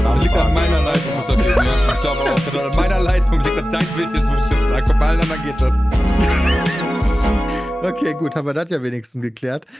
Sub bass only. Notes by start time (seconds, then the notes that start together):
Already playing: B1
0.22 C#2
1.30 B1
1.65 G#1
2.73 F1
3.08 F#1
4.16 F#1
4.87 F#1
5.58 B1
5.94 C#2
7.02 B1